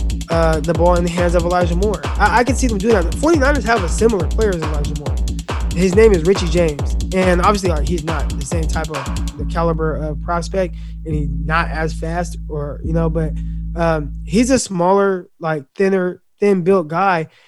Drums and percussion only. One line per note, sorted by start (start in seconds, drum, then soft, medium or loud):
0.10 open hi-hat loud
0.21 closed hi-hat medium
0.32 kick loud
0.32 clap loud
0.32 open hi-hat medium
0.43 closed hi-hat medium
0.53 open hi-hat loud
0.64 closed hi-hat medium
0.75 kick loud
0.75 closed hi-hat medium
0.86 closed hi-hat medium
0.96 open hi-hat loud
1.07 closed hi-hat medium
1.18 kick loud
1.18 clap loud
1.18 closed hi-hat medium
1.29 closed hi-hat medium
1.39 open hi-hat loud
1.51 closed hi-hat medium
1.61 kick loud
1.61 closed hi-hat medium
1.72 closed hi-hat medium
1.83 open hi-hat loud
1.94 closed hi-hat medium
2.04 kick loud
2.04 clap loud
2.04 closed hi-hat medium
2.15 closed hi-hat medium
2.26 open hi-hat loud
2.37 closed hi-hat medium
2.47 kick loud
2.47 closed hi-hat medium
2.59 closed hi-hat medium
2.69 open hi-hat loud
2.80 closed hi-hat medium
2.90 kick loud
2.90 clap loud
2.90 closed hi-hat medium
3.02 closed hi-hat medium
3.12 open hi-hat loud
3.23 closed hi-hat medium
3.34 kick loud
3.34 closed hi-hat medium
3.45 closed hi-hat medium
3.55 open hi-hat loud
3.66 closed hi-hat medium
3.77 kick loud
3.77 clap loud
3.77 open hi-hat medium
3.88 closed hi-hat medium
3.98 open hi-hat loud
4.09 closed hi-hat medium
4.20 kick loud
4.20 closed hi-hat medium
4.31 closed hi-hat medium
4.41 open hi-hat loud
4.53 closed hi-hat medium
4.63 kick loud
4.63 clap loud
4.63 closed hi-hat medium
4.74 closed hi-hat medium
4.85 open hi-hat loud
4.96 closed hi-hat medium
5.06 kick loud
5.06 closed hi-hat medium
5.17 closed hi-hat medium
5.28 open hi-hat loud
5.39 closed hi-hat medium
5.49 kick loud
5.49 clap loud
5.49 closed hi-hat medium
5.60 closed hi-hat medium
5.71 open hi-hat loud
5.82 closed hi-hat medium
5.92 kick loud
5.92 closed hi-hat medium
6.04 closed hi-hat medium
6.14 open hi-hat loud
6.25 closed hi-hat medium
6.36 kick loud
6.36 clap loud
6.36 closed hi-hat medium
6.47 closed hi-hat medium
6.57 open hi-hat loud
6.68 closed hi-hat medium
6.79 kick loud
6.79 closed hi-hat medium
6.90 closed hi-hat medium
7.00 open hi-hat loud
7.12 closed hi-hat medium
7.22 kick loud
7.22 clap loud
7.22 open hi-hat medium
7.33 closed hi-hat medium
7.44 open hi-hat loud
7.55 closed hi-hat medium
7.65 kick loud
7.65 closed hi-hat medium
7.76 open hi-hat medium
7.87 open hi-hat loud
7.98 closed hi-hat medium
8.08 kick loud
8.08 clap loud
8.08 closed hi-hat medium
8.20 closed hi-hat medium
8.30 open hi-hat loud
8.41 closed hi-hat medium
8.52 kick loud
8.52 closed hi-hat medium
8.63 closed hi-hat medium
8.73 open hi-hat loud
8.84 closed hi-hat medium
8.95 clap loud
8.95 closed hi-hat medium
9.06 closed hi-hat medium
9.16 open hi-hat loud
9.28 closed hi-hat medium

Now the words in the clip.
uh, the ball in the hands of Elijah Moore. I, I can see them doing that. The 49ers have a similar player as Elijah Moore. His name is Richie James. And obviously he's not the same type of the caliber of prospect and he's not as fast or you know but um, he's a smaller like thinner thin built guy